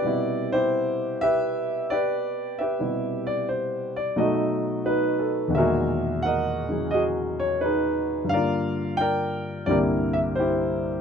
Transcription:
Already playing: G4 B4 D5
0.02 B2 C3 G3
0.07 E4
0.52 E4 G4 C5
1.21 G4 B4 E5
1.90 G4 B4 D5
2.59 G4 B4 E5
2.79 B2 C3 G3 E4
3.27 D5
3.49 C5
3.96 D5
4.16 B2 F#3 A3 D#4 F#4 A4 D#5
4.85 D#4 F#4 B4
5.19 A4
5.48 E2 B2
5.52 D#3 G#3 E5
5.56 A#2 F#4 G#4 A#4
6.23 A#4 D#5 F#5
6.69 C#3 E3 F#3 G#4
6.91 F#4 G#4 D#5
7.40 C#5
7.61 D#4 G#4 B4
8.25 G2 D3
8.29 A#3 F5
8.34 F4 A#4 D5
8.97 A#4 D5 G5
9.66 C2 G2 D3 G3 A#3 E4 G4 D5
9.70 A#4
10.13 E5
10.35 C5
10.40 E4 G4

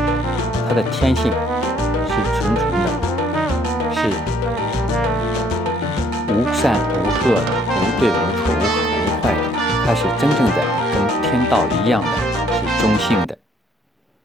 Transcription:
Already playing: A#1 D3 D4 D5
0.07 cowbell, high conga, low agogo, long guiro
0.23 F3 C4 F4 A#4, high conga
0.38 A3, cowbell, high conga, low agogo, short guiro
0.53 A#2 F3 F4 D5, cowbell, high conga, short guiro
0.69 cowbell, high conga, low conga, low agogo, long guiro
0.85 D3 D4 D5, high conga, low conga, low agogo
1.01 D#2 F3 F4 A#4, cowbell, high conga, low timbale, short guiro
1.16 A3, cowbell, high conga, low agogo, short guiro
1.31 D#3 A#3 D#4 D#5, cowbell, high conga, low agogo, long guiro
1.47 B3, high conga
1.63 G3 C4 G4 A#4, cowbell, high conga, low agogo, short guiro
1.78 A#1 G3 D4 G4 A#4, cowbell, high conga, low agogo, short guiro
1.94 D#4, cowbell, high conga, long guiro
2.08 A1 G3 G4 A#4, high conga, low agogo
2.24 A#1 A#4, cowbell, low timbale, low agogo, short guiro
2.40 D3 D4 G#4 D5, high conga, short guiro
2.56 A4, cowbell, high conga, low agogo, long guiro
2.71 F3 F4 A#4, high conga
2.87 D4, cowbell, high conga, low agogo, short guiro
2.99 F2 F3 A#3 F4 A#4, cowbell, high conga, short guiro
3.08 C4
3.18 D4, cowbell, high conga, low conga, low agogo, long guiro
3.33 D3 D4 D#4 D5, high conga, low agogo
3.49 D#2 F3 C4 F4 A#4, cowbell, high conga, low timbale, short guiro
3.64 B3, cowbell, high conga, low agogo, short guiro
3.80 D#3 A#3 D#4 D#5, cowbell, high conga, low agogo, long guiro
3.96 D#4, high conga
4.11 G3 G4 A#4, cowbell, high conga, low agogo, short guiro
4.26 A#1 G3 G4 A#4, cowbell, high conga, low agogo, short guiro
4.42 A#3, cowbell, high conga, long guiro
4.57 A1 D#3 G3 G4 A#4, high conga, low agogo
4.73 A#1 G3, cowbell, low timbale, low agogo, short guiro
4.88 D3 A#3 D4 D5, high conga, short guiro
5.04 A3, cowbell, high conga, low agogo, long guiro
5.20 F3 F4 D5
5.34 cowbell, high conga, low agogo, short guiro
5.50 F2 F3 F4 A#4, cowbell, high conga, short guiro
5.66 cowbell, high conga, low conga, low agogo, long guiro
5.81 D3 D4 D5, high conga, low conga, low agogo
5.97 D#2 F3 F4 A#4, cowbell, high conga, low timbale, short guiro
6.12 cowbell, low agogo, short guiro
6.28 D#3 D#4 D#5, cowbell, high conga, low agogo, long guiro
6.43 D4, high conga
6.58 G3 D#4 G4 A#4, cowbell, high conga, low agogo, short guiro
6.74 A#1 G3 G4 A#4, cowbell, high conga, high timbale, low agogo, short guiro
6.84 high timbale
6.90 cowbell, high conga, long guiro
6.94 high timbale
7.05 A1 G3 D4 G4 A#4 D5, high bongo, high conga, low agogo
7.15 low timbale
7.21 A#1 C4 G4 C5, cowbell, high bongo, low agogo, short guiro
7.36 D3 A#3 D4 G4 A#4 D5, low bongo, high conga, low timbale, short guiro
7.47 low timbale
7.51 A#3 F4 A#4, cowbell, high conga, low agogo, long guiro
7.67 A#3 C4 A4 A#4 C5 A#5, high conga
7.82 D3 F3 F4 F5, cowbell, high conga, low agogo, short guiro
7.98 F2 A#3 D4 G4 A#4 D5 D6, cowbell, high conga, short guiro
8.14 F3, cowbell, high conga, low conga, low agogo, long guiro
8.29 A#3 G4 A#4 A#5, high conga, low conga, low agogo
8.45 D#2 F3 D4 F4, cowbell, high conga, low timbale, short guiro
8.60 A3 D#4 A4 D#5 D#6, cowbell, low agogo, short guiro
8.76 D#3 D#4 D#5, cowbell, high conga, low agogo, long guiro
8.92 G3 G4 G5, high conga
9.07 D#3, cowbell, high conga, low agogo, short guiro
9.23 D#2 D#3 F3 G3 D#4 G4 D#5, cowbell, high conga, low agogo, short guiro
9.38 G3 D#4 G4, cowbell, high conga, long guiro
9.54 A#3 D4 A#4 D5 A#5, low agogo
9.69 A#1, cowbell, high conga, low agogo, short guiro
9.85 D#3 C4 D4 A4 C5 D5 D6, high conga, short guiro
10.00 A#3 F4 A#4, cowbell, high conga, low agogo, long guiro
10.17 A#3 G4 A#4 A#5
10.31 D3 F3 F4 F5, cowbell, high conga, low agogo, short guiro
10.46 A#2 C4 D4 A4 C5 D5 D6, cowbell, high conga, short guiro
10.62 F3, cowbell, high conga, low conga, low agogo, long guiro
10.77 A#3 G4 A#4 A#5, high conga, low conga, low agogo
10.93 D#2 F3, cowbell, high conga, low timbale, short guiro
11.08 G3 D#4 G4 D#5 D#6, cowbell, high conga, low agogo, short guiro
11.24 D#3 D#4 D#5, cowbell, low agogo, long guiro
11.39 G3 G4 G5
11.55 D#3, cowbell, high conga, low agogo, short guiro
11.70 A#1 D#3 F3 D#4 D#5, cowbell, high conga, low agogo, short guiro
11.86 cowbell, high conga, long guiro
12.02 A#3 D4 A#4 D5 A#5, high conga, low agogo
12.17 A#1 C4 G4 C5, cowbell, low timbale, low agogo, short guiro
12.32 D#3 A#3 D4 G4 A#4 D5 D6, high conga, short guiro
12.48 A#3 F4 A#4, cowbell, high conga, low agogo, long guiro
12.64 A#3 C4 A4 A#4 C5 A#5, high conga
12.78 D3 F3 F4 F5, cowbell, high conga, low agogo, short guiro
12.94 F2 A#3 D4 G4 A#4 D5 D6, cowbell, high conga, short guiro
13.09 F3, cowbell, high conga, low conga, low agogo, long guiro

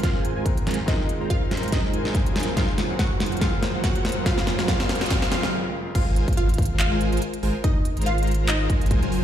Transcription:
Already playing: G#2 D#3 G#3 A#3 C4 F4 G#4 A#4 C5 F5, riser
0.03 F4 F5, kick, snare, closed hi-hat
0.15 G#3 F4 A#4 C5 G#5
0.25 closed hi-hat
0.36 G#3 F4 A#4 C5 G#5
0.45 D#3 G#3 A#3 C4 A#4, kick, closed hi-hat
0.57 closed hi-hat
0.67 G#3 F4 A#4 C5 G#5, snare, closed hi-hat
0.71 closed hi-hat
0.74 closed hi-hat
0.86 D#3 G#3 A#3 C4 D#4 F4 D#5, kick, snare, closed hi-hat
1.09 closed hi-hat
1.21 G#3 F4 A#4 C5 A#5
1.30 F4 F5, kick, closed hi-hat
1.51 snare, closed hi-hat
1.57 closed hi-hat
1.63 closed hi-hat
1.68 closed hi-hat
1.72 D#4 D#5, kick, snare, closed hi-hat
1.93 G#3 F4 A#4 C5 G#5, closed hi-hat
2.05 snare
2.14 C#3 G#3 A#3 C4 G#4, kick, closed hi-hat
2.26 F#3 F4 A#4 C5 G#5, closed hi-hat
2.36 F#2 A#3, snare, closed hi-hat
2.40 closed hi-hat
2.43 closed hi-hat
2.55 C#3 F#3 G#3 A#3 C4 F4 A#4 C5 F5 G#5, kick, snare, closed hi-hat
2.78 snare, closed hi-hat
2.90 F#3 F4 A#4 C5 F#5
2.99 F#4 F#5, kick, snare, closed hi-hat
3.20 snare, closed hi-hat
3.26 closed hi-hat
3.32 closed hi-hat
3.37 C#3 G#3, closed hi-hat
3.41 F#3 A#3 C4 F4 A#4 C5 F5 G#5, kick, snare, closed hi-hat
3.63 snare, closed hi-hat
3.74 F#3 F4 A#4 C5 F#5
3.84 F#4 F#5, kick, snare, closed hi-hat
3.95 closed hi-hat
4.05 snare, closed hi-hat
4.09 closed hi-hat
4.12 closed hi-hat
4.24 C#3 F#3 G#3 A#3 C4 F4 A#4 C5 F5 G#5, kick, snare, closed hi-hat, noise sweep
4.28 F4
4.38 snare
4.47 snare, closed hi-hat
4.59 F#3 F4 A#4 C5 F#5, snare
4.66 C#3 F#3 G#3 A#3 C4 F4 A#4 C5 F5 G#5, kick, snare, closed hi-hat
4.80 snare
4.89 snare, closed hi-hat
4.95 closed hi-hat
5.01 F#3 F4 A#4 C5 F#5, snare, closed hi-hat
5.06 C#3 G#3, closed hi-hat
5.10 F#3 A#3 C4 F4 A#4 C5 F5 G#5, kick, snare, closed hi-hat
5.22 snare
5.30 C#3 F#3 G#3 A#3 C4 F4 A#4 C5 F5 G#5, snare, closed hi-hat
5.34 F4
5.43 snare
5.95 G#1 G#3 F4 A#4 C5 F5 G#5, kick, closed hi-hat, crash
6.16 closed hi-hat
6.28 G#1 G#3 F4 A#4 C5 F5, kick, closed hi-hat
6.33 closed hi-hat
6.37 F4 F5, closed hi-hat
6.49 closed hi-hat
6.54 closed hi-hat
6.58 kick, closed hi-hat
6.62 closed hi-hat
6.65 closed hi-hat
6.80 F4 F5, clap, closed hi-hat
6.91 G#1 G#3 F4 A#4 C5 G#5
7.01 closed hi-hat
7.12 G#1 G#3 F4 A#4 C5 G#5, closed hi-hat
7.17 closed hi-hat
7.22 closed hi-hat
7.34 closed hi-hat
7.43 G#1 G#3 F4 A#4 C5 G#5, open hi-hat
7.64 D#4 D#5, kick, closed hi-hat
7.85 closed hi-hat
7.97 G#1 G#3 F4 A#4 C5 A#5, closed hi-hat
8.02 closed hi-hat
8.06 F4 F5, closed hi-hat
8.18 closed hi-hat
8.23 closed hi-hat
8.27 closed hi-hat
8.31 closed hi-hat
8.34 closed hi-hat
8.48 D#4 D#5, clap, closed hi-hat
8.70 G#1 G#3 F4 A#4 C5 G#5, kick, closed hi-hat
8.81 closed hi-hat
8.86 closed hi-hat
8.91 kick, closed hi-hat
9.02 F#1 F#3 F4 A#4 C5 G#5, closed hi-hat
9.12 open hi-hat

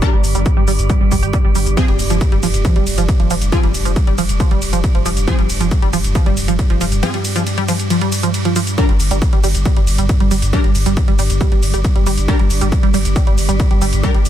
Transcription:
Already playing: G2 G3
0.02 G3 D4 A#4, kick, closed hi-hat, shaker
0.13 G1 G3
0.24 G1, open hi-hat, shaker
0.35 G1 G3, closed hi-hat, shaker
0.46 kick, closed hi-hat, shaker
0.57 G1 G3
0.68 G1 G3, open hi-hat, shaker
0.79 G1, closed hi-hat, shaker
0.90 G3, kick, closed hi-hat, shaker
1.01 G1 G3
1.11 G1 G3, kick, open hi-hat, shaker
1.23 G1 G4, closed hi-hat, shaker
1.33 G3, kick, closed hi-hat, shaker
1.44 G1 G3
1.55 G1 G3, open hi-hat, shaker
1.66 G1, closed hi-hat, shaker
1.77 F3 C4 G#4, kick, closed hi-hat, ride, shaker
1.88 F1 G3, ride
1.99 F1, open hi-hat, ride, shaker
2.10 F1 F3, closed hi-hat, ride, shaker
2.21 kick, closed hi-hat, ride, shaker
2.32 F1 G3, ride
2.43 F1 F3, open hi-hat, ride, shaker
2.54 F1, closed hi-hat, ride, shaker
2.65 F3, kick, closed hi-hat, ride, shaker
2.76 F1 G3, ride
2.87 F1, open hi-hat, ride, shaker
2.98 F1 F3, closed hi-hat, ride, shaker
3.09 kick, closed hi-hat, ride, shaker
3.20 F1 F3, ride
3.30 F1 F3, open hi-hat, ride, shaker
3.42 F1, closed hi-hat, ride, shaker
3.52 F3 C4 G#4, kick, closed hi-hat, ride, shaker
3.63 F1 G3, ride
3.74 F1, open hi-hat, ride, shaker
3.85 F1 F3, closed hi-hat, ride, shaker
3.96 kick, closed hi-hat, ride, shaker
4.07 F1 G3, ride
4.18 F1 F3, open hi-hat, ride, shaker
4.29 F1, closed hi-hat, ride, shaker
4.40 F3, kick, closed hi-hat, ride, shaker
4.51 F1 G3, ride
4.62 F1, open hi-hat, ride, shaker
4.73 F1 F3, closed hi-hat, ride, shaker
4.84 kick, closed hi-hat, ride, shaker
4.95 F1 F3, ride
5.06 F1 F3, open hi-hat, ride, shaker
5.17 F1, closed hi-hat, ride, shaker
5.28 F3 C4 G#4, kick, closed hi-hat, ride, shaker
5.39 F1 G3, ride
5.49 F1, open hi-hat, ride, shaker
5.60 F1 F3, closed hi-hat, ride, shaker
5.71 kick, closed hi-hat, ride, shaker
5.82 F1 G3, ride
5.93 F1 F3, open hi-hat, ride, shaker
6.04 F1, closed hi-hat, ride, shaker
6.15 F3, kick, closed hi-hat, ride, shaker
6.26 F1 G3, ride
6.37 F1, open hi-hat, ride, shaker
6.48 F1 F3, closed hi-hat, ride, shaker
6.59 kick, closed hi-hat, ride, shaker
6.70 F1 F3, ride
6.81 F1 F3, open hi-hat, ride, shaker
6.92 F1, closed hi-hat, ride, shaker
7.03 F3 C4 G#4, closed hi-hat, ride, shaker
7.14 G3, ride
7.25 open hi-hat, ride, shaker
7.36 F3, closed hi-hat, ride, shaker
7.47 closed hi-hat, ride, shaker
7.58 G3, ride
7.68 F3, open hi-hat, ride, shaker
7.80 closed hi-hat, ride, shaker
7.90 F3, closed hi-hat, ride, shaker
8.01 G3, ride
8.12 open hi-hat, ride, shaker
8.23 F3, closed hi-hat, ride, shaker
8.34 closed hi-hat, ride, shaker
8.45 F3, ride
8.56 F3, open hi-hat, ride, shaker
8.67 closed hi-hat, ride, shaker
8.78 G2 G3 D4 A#4, kick, closed hi-hat, ride, shaker
8.89 G1 G3, ride
9.00 G1, open hi-hat, ride, shaker
9.11 G1 G3, closed hi-hat, ride, shaker
9.22 kick, closed hi-hat, ride, shaker
9.33 G1 G3, ride
9.44 G1 G3, open hi-hat, ride, shaker
9.55 G1, closed hi-hat, ride, shaker
9.65 G3, kick, closed hi-hat, ride, shaker
9.76 G1 G3, ride
9.87 G1, open hi-hat, ride, shaker
9.98 G1 G3, closed hi-hat, ride, shaker
10.09 kick, closed hi-hat, ride, shaker
10.20 G1 G3, ride
10.31 G1 G3, open hi-hat, ride, shaker
10.42 G1, closed hi-hat, ride, shaker
10.53 G3 D4 A#4, kick, closed hi-hat, ride, shaker
10.64 G1 G3, ride
10.75 G1, open hi-hat, ride, shaker
10.86 G1 G3, closed hi-hat, ride, shaker
10.97 kick, closed hi-hat, ride, shaker
11.08 G1 G3, ride
11.19 G1 G3, open hi-hat, ride, shaker
11.30 G1, closed hi-hat, ride, shaker
11.41 G3, kick, closed hi-hat, ride, shaker
11.52 G1 G3, ride
11.63 G1, open hi-hat, ride, shaker
11.74 G1 G3, closed hi-hat, ride, shaker
11.85 kick, closed hi-hat, ride, shaker
11.96 G1 G3, ride
12.06 G1 G3, open hi-hat, ride, shaker
12.18 G1, closed hi-hat, ride, shaker
12.28 G3 D4 A#4, kick, closed hi-hat, ride, shaker
12.39 G1 G3, ride
12.50 G1, open hi-hat, ride, shaker
12.61 G1 G3, closed hi-hat, ride, shaker
12.72 kick, closed hi-hat, ride, shaker
12.83 G1 G3, ride
12.94 G1 G3, open hi-hat, ride, shaker
13.05 G1, closed hi-hat, ride, shaker
13.16 G3, kick, closed hi-hat, ride, shaker
13.27 G1 G3, ride
13.38 G1, open hi-hat, ride, shaker
13.49 G1 G3, closed hi-hat, ride, shaker
13.60 kick, closed hi-hat, ride, shaker
13.71 G1 G3, ride
13.82 G1 G3, open hi-hat, ride, shaker
13.93 G1, closed hi-hat, ride, shaker
14.03 G3 D4 A#4, kick, closed hi-hat, ride, shaker
14.14 G1 G3, ride
14.25 G1, open hi-hat, ride, shaker

